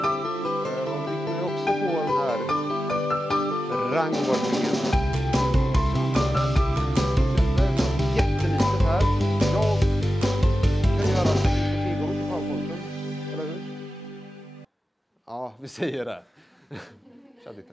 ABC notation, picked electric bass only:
X:1
M:4/4
L:1/8
Q:1/4=147
K:Gmix
V:1 name="Picked electric bass" clef=bass
z8 | z8 | z8 | C,, C,, C,, C, C,, C, C,, C,, |
C,, C,, C,, C, C,, C, C,, C,, | G,,, G,,, G,,, G,, G,,, G,, G,,, G,,, | G,,, G,,, G,,, G,, G,,, G,, G,,, G,,, | G,,,8- |
G,,,8 |]